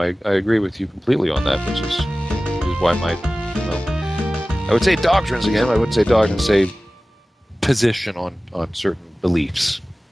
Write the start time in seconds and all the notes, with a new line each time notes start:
1.36 A#1 D4, bombo low, bombo rim, high conga, high timbale, long guiro
1.51 F4
1.67 D4 F4 A#4, bombo rim, high conga, high timbale, short guiro
1.83 bombo rim, high timbale, short guiro
1.98 D2 A#4, bombo low, bombo rim, high conga, low conga, high timbale, long guiro
2.29 G1 D4 F4 A4 A#4, bombo low, bombo rim, high conga, high timbale, low timbale, short guiro
2.45 D4 F4 A#4, bombo rim, high timbale, short guiro
2.61 F1 C5, bombo low, bombo rim, high conga, high timbale, long guiro
2.92 C4 F4 A4, bombo rim, high conga, high timbale, short guiro
3.08 G4, bombo rim, high timbale, short guiro
3.23 A1 F4, bombo low, bombo rim, high conga, low conga, high timbale, long guiro
3.55 C2 C4 D#4 F4 A4, bombo rim, high conga, high timbale, low timbale, short guiro
3.71 C4 F4 A4, bombo rim, high timbale, short guiro
3.87 D#2 D#4, bombo low, bombo rim, high conga, high timbale, long guiro
4.02 G4
4.18 D#4 G4 A#4, bombo rim, high conga, high timbale, short guiro
4.34 bombo rim, high timbale, short guiro
4.49 G2 A#4, bombo low, bombo rim, high conga, low conga, high timbale, long guiro
4.80 A#1 D#4 G4 A#4, bombo low, bombo rim, high conga, high timbale, low timbale, short guiro
4.96 D#4 G4 A4 A#4, bombo rim, high timbale, short guiro
5.11 A#1 A#4, bombo low, bombo rim, high conga, low conga, high timbale, long guiro
5.44 D4 F4 A#4, bombo rim, high conga, high timbale, short guiro
5.60 bombo rim, high timbale, short guiro
5.75 D2, bombo low, bombo rim, high conga, low conga, low timbale, long guiro
5.91 low timbale
6.06 F2 D4 F4 C5, bombo low, bombo rim, high conga, low timbale, short guiro
6.22 D4 F4 A#4, bombo rim, low timbale, short guiro
6.38 A#1 D4 F4 A#4 D5, bombo low, low conga, low timbale, long guiro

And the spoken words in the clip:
I, I agree with you completely on that, which is which is why my well, I would say doctrines again. I would say doctrines say position on on certain beliefs